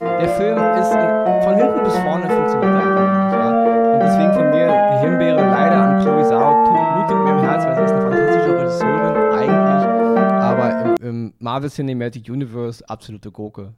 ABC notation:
X:1
M:4/4
L:1/8
Q:1/4=175
K:F
V:1 name="Vibraphone"
c d2 f2 e2 _e- | _e ^f6 z | z2 g2 f2 f2 | _e2 e4- e z |
f2 z g2 a2 b- | b b g f e2 z A- | A c2 z d2 z e | f2 z e4 z |]
V:2 name="Grand piano"
[F,Ff] [F,Ff]2 [A,Ac]2 [A,Ac]2 [_G,_G_g]- | [_G,_G_g] [A,A=B] [A,AB] [^F,^F^f]2 [A,AB]2 [=G,=G=g] | [G,Gg] [G,Gg]2 [B,Bd]2 [B,Bd]2 [G,Gg]- | [G,Gg] [Cc_e] [Cce] [_A,_A_a]2 [Cce]2 [G,Gg] |
[G,Gg] [G,Gg]2 [B,Bd]2 [B,Bd]2 [E,Ee]- | [E,Ee] [G,GB] [G,GB] [E,Ee]2 [G,GB]2 [F,Ff] | [F,Ff] [F,Ff]2 [A,Ac]2 [A,Ac]2 [G,Gg]- | [G,Gg] [B,Bd] [B,Bd] [G,Gg]2 [B,Bc]2 [F,Ff] |]